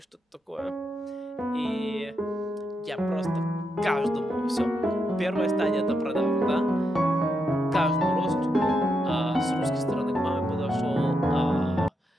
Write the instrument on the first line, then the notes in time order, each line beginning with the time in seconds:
grand piano
0.58 C#4
1.39 B3
1.65 A3
2.18 G#3
2.98 F#3
3.25 E3
3.77 G#3 G#4
4.04 A#3
4.30 B3
4.57 A#3 F#4
4.83 G#3 E4
5.09 F#3
5.35 G3 D#4
5.62 G#3
5.88 A#3
6.15 G3 C#4
6.42 G#3 B3
6.68 F#3
6.95 E3 C#4 C#6
7.21 D#3 D#4
7.48 C#3 E4
7.74 E3 D#4 B5
8.01 F#3 C#4 A5
8.27 D#3 B3
8.55 G#3 C4 G#5
8.62 A5
8.69 G#5
8.82 F#3 C#4
9.09 E3 D#4
9.35 D#3 C4 F#5
9.62 C#3 C#4 E5
9.88 G#3 B3
10.15 F#2 F#3 C#4 A5
10.42 A2
10.69 B2 A3 F#5
10.96 C#3 E3
11.23 E2 D3 B3 G#5
11.50 F#2
11.77 A2 E3 C#4 A5